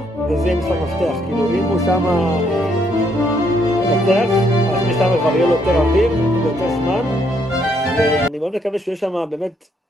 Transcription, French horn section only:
0.15 0.27 D4 medium
0.28 0.51 E4 medium
0.50 0.62 F4 medium
0.61 0.72 E4 medium
0.85 1.08 D4 medium
1.07 1.18 C4 medium
1.30 1.53 A#3 medium
1.54 2.00 D4 medium
2.00 2.06 F4 medium
2.13 2.23 G4 medium
2.36 2.47 A4 medium
2.46 2.69 G4 medium
2.68 2.91 F4 medium
2.92 3.02 E4 medium
3.15 3.37 D4 medium
3.38 3.82 F4 medium
3.83 3.94 F4 medium
3.94 4.16 G4 medium
4.17 4.27 A4 medium
4.28 4.38 G4 medium
4.50 4.60 F4 medium
4.72 4.77 G4 medium
4.84 5.06 A4 medium
5.06 5.17 B4 medium
5.15 5.39 A4 medium
5.39 5.49 G4 medium
5.60 5.73 D4 medium
5.74 5.96 E4 medium
5.97 6.08 F4 medium
6.08 6.43 E4 medium
6.43 6.49 D4 medium
6.56 6.89 C4 medium
6.90 6.99 D4 soft
7.00 7.09 C4 soft
7.09 7.18 A#3 soft
7.19 7.28 C4 soft
7.97 8.28 A4 medium

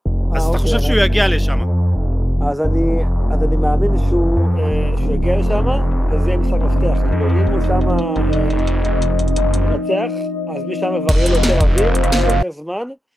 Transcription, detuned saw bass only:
0.05 0.56 F1 medium
0.57 1.07 F1 medium
1.09 1.59 F#1 loud
1.61 1.94 F2 medium
1.95 2.45 F1 loud
2.64 2.80 F#1 medium
2.81 3.32 F1 medium
3.33 3.83 F1 loud
3.85 4.35 F#1 loud
4.36 4.70 F2 loud
4.71 5.21 F1 medium
5.23 5.56 F1 medium
5.57 6.07 F1 medium
6.09 6.59 F1 medium
6.61 7.11 F#1 loud
7.12 7.45 F2 medium
7.47 7.97 F1 loud
8.16 8.32 F#1 medium
8.33 8.83 F1 medium
8.85 9.35 F1 loud
9.36 9.71 F#1 loud
11.09 11.59 F1 medium
11.61 12.11 F1 medium
12.12 12.43 F#1 loud

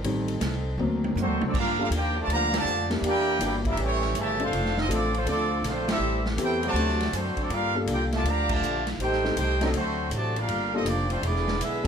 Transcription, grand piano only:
0.04 0.32 D#3 medium
0.04 0.33 G3 medium
0.04 0.33 C4 medium
0.79 1.50 F#3 medium
0.79 1.50 A#3 medium
0.79 1.50 C4 medium
1.79 1.90 A#3 medium
1.79 1.90 D4 medium
1.79 1.90 F4 medium
1.79 1.90 G4 medium
1.79 1.90 A4 medium
2.90 3.37 A#3 medium
2.90 3.37 D4 medium
2.90 3.37 E4 medium
2.90 3.37 G4 medium
2.90 3.37 A#4 medium
3.40 3.62 A#3 medium
3.40 3.62 D4 medium
3.40 3.62 E4 medium
3.40 3.62 F#4 medium
3.40 3.62 G4 medium
4.40 4.51 A3 medium
4.40 4.51 C4 medium
4.40 4.51 D4 medium
4.40 4.51 F4 medium
4.40 4.51 A4 medium
4.89 5.10 A3 medium
4.89 5.10 C4 medium
4.89 5.10 D4 medium
4.89 5.11 F4 medium
4.89 5.11 A4 medium
5.26 5.48 A3 medium
5.26 5.48 C4 medium
5.26 5.48 D4 medium
5.26 5.48 F4 medium
5.26 5.48 A4 medium
6.37 6.59 B3 medium
6.37 6.59 C4 medium
6.37 6.60 E4 medium
6.37 6.60 G4 medium
6.37 6.60 A4 medium
6.75 6.97 A3 medium
6.75 6.97 C4 medium
6.75 6.97 D4 medium
6.75 6.97 F#4 medium
6.75 6.97 C5 medium
7.75 8.22 A#3 medium
7.75 8.22 D4 medium
7.75 8.22 F4 medium
7.75 8.22 G4 medium
7.75 8.22 A4 medium
9.24 9.35 A3 medium
9.24 9.35 C4 medium
9.24 9.35 D#4 medium
9.24 9.36 G4 medium
9.24 9.36 A4 medium
9.62 9.73 A3 medium
9.62 9.73 C4 medium
9.62 9.73 D4 medium
9.62 9.73 F#4 medium
9.62 9.73 A4 loud
10.74 10.85 A#3 medium
10.74 10.85 D4 medium
10.74 10.85 F4 medium
10.74 10.85 G4 medium
10.74 10.85 A4 loud
11.84 11.87 A3 medium
11.84 11.87 D#4 medium

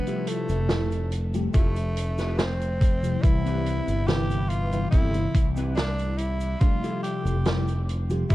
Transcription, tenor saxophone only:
0.00 0.29 B3 loud
0.28 1.12 A3 medium
1.54 2.40 A3 loud
2.38 3.24 C4 loud
3.22 4.08 E4 loud
4.07 4.51 G4 loud
4.49 4.90 F4 loud
4.91 5.46 E4 loud
5.76 6.19 D4 loud
6.18 6.62 E4 loud
6.60 7.02 F4 loud
7.03 7.84 G4 loud
8.30 8.35 E4 loud

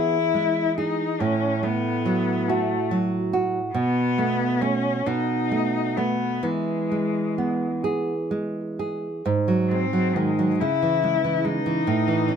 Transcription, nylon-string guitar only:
0.00 1.17 E3 soft
0.00 0.17 B3 soft
0.00 0.61 G#4 soft
0.34 1.04 G#3 soft
0.78 1.21 G#4 soft
1.20 3.70 A2 soft
1.63 2.32 A3 soft
2.06 2.74 F#3 soft
2.49 3.17 F#4 soft
2.91 3.58 F#3 soft
3.33 3.75 F#4 soft
3.74 5.01 B2 soft
4.18 4.60 A3 soft
4.61 5.01 A3 soft
4.61 5.02 C#4 soft
5.06 6.40 B2 soft
5.51 5.96 A3 soft
5.97 6.40 A3 soft
5.97 6.40 B3 soft
6.43 9.21 E3 soft
6.92 7.66 G#3 soft
7.38 8.13 B3 soft
7.84 8.60 G#4 soft
8.31 9.07 G#3 soft
8.79 9.26 G#4 soft
9.26 10.57 G#2 soft
9.48 9.84 F#3 soft
9.71 10.07 G#3 soft
9.93 10.30 F#3 soft
10.16 10.52 D#3 soft
10.39 10.61 F#3 soft
10.61 11.84 C#3 soft
10.82 11.16 E3 soft
11.04 11.37 G#3 soft
11.24 11.58 E3 soft
11.45 11.79 G#3 soft
11.66 11.87 E3 soft
11.87 12.36 A2 soft
12.08 12.36 E3 soft
12.29 12.36 C#4 soft

